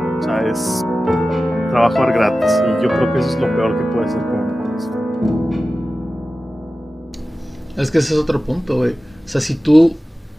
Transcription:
0.00 1.05 E2 soft
0.00 0.14 F#3 soft
0.00 0.44 B3 soft
0.00 0.65 A4 soft
0.00 1.09 B4 medium
0.22 0.56 D#4 soft
0.44 0.78 B3 soft
0.66 1.00 F#3 soft
0.88 1.08 B3 soft
1.07 2.87 E2 soft
1.07 1.95 A4 medium
1.29 1.64 C4 soft
1.52 1.87 A3 soft
1.74 2.10 C4 soft
1.96 2.33 E4 soft
1.96 2.42 E5 medium
2.20 2.57 C4 soft
2.42 2.81 A3 soft
2.42 2.90 D#5 medium
2.67 2.91 C4 soft
2.89 5.18 E2 soft
2.89 3.41 C#5 medium
3.16 3.58 B3 soft
3.42 3.87 A3 soft
3.42 4.59 B4 soft
3.70 4.15 B3 soft
3.98 4.46 D#4 soft
4.28 4.79 B3 soft
4.60 5.10 A3 soft
4.92 5.21 B3 soft
5.21 8.53 E1 soft
5.21 8.53 B1 soft
5.21 8.53 E3 soft
5.21 8.53 G#3 soft
5.21 8.54 B3 soft
5.21 8.54 E4 soft
5.21 8.53 G#4 soft

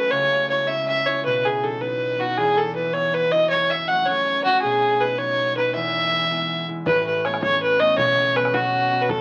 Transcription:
0.00 0.16 F#2 medium
0.00 0.56 A3 medium
0.00 1.63 B3 soft
0.00 0.50 C#4 soft
0.00 0.51 E4 soft
0.00 2.37 F#4 medium
0.00 0.13 B4 medium
0.11 1.29 C#2 medium
0.11 0.49 C#5 loud
0.50 0.67 G#3 soft
0.50 0.68 C#4 soft
0.50 0.68 E4 soft
0.50 0.69 C#5 medium
0.68 1.05 G#3 soft
0.68 1.06 C#4 soft
0.68 1.07 E4 medium
0.68 0.87 E5 medium
0.88 1.08 E5 medium
1.06 1.29 G#3 soft
1.06 3.89 C#4 soft
1.06 1.69 E4 medium
1.06 1.24 C#5 medium
1.25 2.42 B2 medium
1.25 1.47 B4 medium
1.45 1.65 G#4 medium
1.63 1.79 F#3 soft
1.63 1.80 B3 soft
1.63 1.81 D#4 soft
1.63 1.83 A4 medium
1.80 2.18 F#3 soft
1.80 2.19 B3 soft
1.80 2.20 D#4 soft
1.80 2.21 B4 medium
2.19 2.42 F#3 soft
2.19 2.76 B3 soft
2.19 2.44 D#4 medium
2.19 2.39 F#4 medium
2.37 3.55 E2 medium
2.37 2.59 G#4 medium
2.57 2.75 A4 medium
2.76 2.92 F#3 soft
2.76 2.93 B3 soft
2.76 2.94 E4 soft
2.76 2.95 B4 medium
2.93 3.31 F#3 soft
2.93 3.32 B3 soft
2.93 3.32 E4 soft
2.93 3.16 C#5 medium
3.14 3.33 B4 medium
3.32 3.55 F#3 soft
3.32 5.01 B3 soft
3.32 5.08 E4 medium
3.32 3.49 D#5 loud
3.50 4.67 F#2 medium
3.50 3.72 C#5 medium
3.70 3.89 E5 medium
3.88 4.05 F#3 soft
3.88 4.06 A3 soft
3.88 4.07 C#4 soft
3.88 4.07 F#5 medium
4.06 4.43 F#3 soft
4.06 4.44 A3 soft
4.06 4.45 C#4 medium
4.06 4.44 C#5 loud
4.44 4.67 F#3 soft
4.44 6.18 A3 soft
4.44 7.24 C#4 medium
4.44 4.61 F#4 medium
4.62 5.79 B2 medium
4.62 5.03 G#4 medium
5.01 5.17 F#3 soft
5.01 5.18 B3 soft
5.01 5.18 D#4 medium
5.01 5.20 B4 medium
5.17 5.55 F#3 soft
5.17 5.56 B3 soft
5.17 5.56 D#4 soft
5.17 5.56 C#5 medium
5.56 5.79 F#3 soft
5.56 6.12 B3 soft
5.56 5.81 D#4 medium
5.56 5.73 B4 medium
5.75 6.91 E2 medium
5.75 6.65 E5 loud
6.12 6.29 G#3 soft
6.12 6.30 B3 soft
6.12 6.31 E4 soft
6.30 6.67 G#3 soft
6.30 6.68 B3 soft
6.30 6.68 E4 soft
6.68 6.91 G#3 soft
6.68 7.24 B3 soft
6.68 9.21 E4 medium
6.86 8.03 A1 medium
6.86 8.03 A2 medium
6.86 7.05 B4 medium
6.86 bodhran medium
7.07 7.27 B4 medium
7.07 bodhran soft
7.24 7.40 A3 soft
7.24 7.41 B3 soft
7.24 7.41 C#4 soft
7.24 7.42 C#5 medium
7.24 bodhran medium
7.34 bodhran medium
7.41 7.79 A3 soft
7.41 7.79 B3 soft
7.41 7.80 C#4 medium
7.41 7.61 C#5 medium
7.41 bodhran medium
7.63 7.82 B4 medium
7.79 9.21 A3 medium
7.79 8.35 B3 medium
7.79 8.35 C#4 medium
7.79 7.97 D#5 loud
7.97 9.14 B1 medium
7.97 9.14 B2 medium
7.97 8.38 C#5 loud
7.97 bodhran medium
8.19 bodhran soft
8.34 8.51 F#3 soft
8.34 8.53 B3 soft
8.34 8.53 C#4 medium
8.34 8.56 B4 medium
8.34 bodhran medium
8.45 bodhran medium
8.52 8.89 F#3 soft
8.52 8.90 B3 soft
8.52 8.91 C#4 medium
8.52 9.03 F#4 medium
8.52 bodhran medium
8.90 9.14 F#3 medium
8.90 9.21 B3 medium
8.90 9.21 C#4 medium
9.02 9.11 B4 medium
9.08 9.21 A1 medium
9.08 9.21 A2 medium
9.08 9.21 A4 medium
9.08 bodhran medium

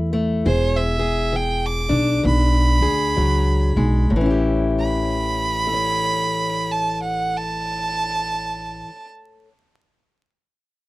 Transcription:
0.00 0.41 E2 loud
0.00 0.39 A2 medium
0.00 0.45 E3 medium
0.00 0.12 A3 medium
0.00 1.89 E4 medium
0.00 0.42 G4 medium
0.13 0.45 A3 medium
0.46 1.85 E1 medium
0.46 1.27 E3 medium
0.46 0.98 G#4 medium
0.46 0.78 C5 loud
0.76 1.38 E5 medium
0.99 2.80 G#4 medium
1.32 2.16 E3 medium
1.32 1.67 G5 medium
1.66 2.23 D6 medium
1.89 2.21 B1 medium
1.89 4.07 D4 medium
2.23 2.77 B1 medium
2.23 3.09 E3 medium
2.23 4.09 B5 loud
2.81 3.12 D2 medium
2.81 4.08 G#4 medium
3.17 3.72 C#2 medium
3.17 3.75 F#3 medium
3.76 4.08 B1 medium
3.76 4.12 G#3 medium
4.10 8.80 A1 medium
4.10 8.84 A2 medium
4.16 8.89 E3 medium
4.21 5.67 C#4 medium
4.26 5.73 E4 medium
4.31 9.04 G4 medium
4.79 6.73 B5 loud
5.67 9.48 A4 medium
5.74 9.52 C#5 medium
6.71 7.02 A5 medium
7.02 7.38 F#5 medium
7.37 9.09 A5 medium

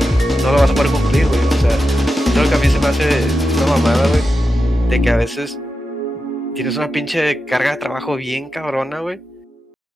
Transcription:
0.00 0.28 A#1 loud
0.00 1.11 A#3 medium
0.00 4.10 C#4 medium
0.00 1.11 F4 medium
0.00 4.10 G#4 medium
0.00 4.14 C#6 medium
0.00 snare loud
0.00 ride medium
0.00 shaker medium
0.11 kick medium
0.11 snare medium
0.20 0.26 A#4 medium
0.20 ride medium
0.20 shaker medium
0.29 0.93 C2 loud
0.29 0.35 A#4 medium
0.29 snare medium
0.29 closed hi-hat soft
0.39 ride medium
0.39 shaker medium
0.57 kick loud
0.57 snare loud
0.57 ride medium
0.57 shaker medium
0.67 closed hi-hat soft
0.76 snare loud
0.76 ride medium
0.76 shaker medium
0.86 snare loud
0.86 shaker medium
0.95 1.12 G#1 medium
0.95 snare medium
0.95 ride medium
0.95 shaker medium
1.05 snare soft
1.14 2.06 C#2 loud
1.14 4.11 B3 medium
1.14 4.11 E4 medium
1.14 kick loud
1.14 ride medium
1.14 shaker medium
1.23 snare soft
1.32 snare medium
1.32 ride medium
1.32 shaker medium
1.42 snare medium
1.51 snare loud
1.51 open hi-hat medium
1.51 shaker medium
1.61 kick loud
1.70 snare medium
1.70 snare loud
1.70 ride medium
1.70 shaker medium
1.79 snare loud
1.79 snare medium
1.79 shaker medium
1.89 snare loud
1.89 ride medium
1.89 shaker medium
1.98 snare medium
1.98 snare loud
1.98 shaker medium
2.07 snare loud
2.07 open hi-hat medium
2.17 snare loud
2.17 open hi-hat medium
2.26 2.62 B1 medium
2.26 snare loud
2.26 open hi-hat medium
2.26 shaker medium
2.35 snare loud
2.35 open hi-hat medium
2.45 snare loud
2.45 open hi-hat medium
2.45 shaker medium
2.54 snare medium
2.54 snare loud
2.54 open hi-hat medium
2.64 3.28 C#2 loud
2.64 kick loud
2.64 ride medium
2.64 shaker medium
2.73 snare soft
2.82 snare loud
2.82 ride medium
2.82 shaker medium
2.92 snare medium
2.92 shaker medium
3.01 snare loud
3.01 ride medium
3.01 shaker medium
3.10 snare loud
3.10 ride medium
3.10 shaker medium
3.20 snare loud
3.20 shaker medium
3.29 3.96 D#2 loud
3.29 snare loud
3.29 ride medium
3.29 shaker medium
3.39 snare loud
3.39 shaker medium
3.49 snare medium
3.49 shaker medium
3.53 snare medium
3.53 shaker medium
3.57 snare loud
3.57 open hi-hat medium
3.57 shaker medium
3.67 snare loud
3.67 closed hi-hat soft
3.67 open hi-hat medium
3.76 snare loud
3.76 open hi-hat medium
3.76 shaker medium
3.85 snare medium
3.85 snare loud
3.85 open hi-hat medium
3.95 4.12 E2 loud
3.95 snare loud
3.95 snare medium
3.95 open hi-hat medium
3.95 shaker medium
4.05 snare loud
4.05 open hi-hat medium
4.14 5.22 A#1 loud
4.14 7.90 A#3 medium
4.14 7.90 C#4 medium
4.14 7.90 F4 medium
4.14 7.90 G#4 medium
4.14 kick loud
4.14 snare loud
4.14 crash medium

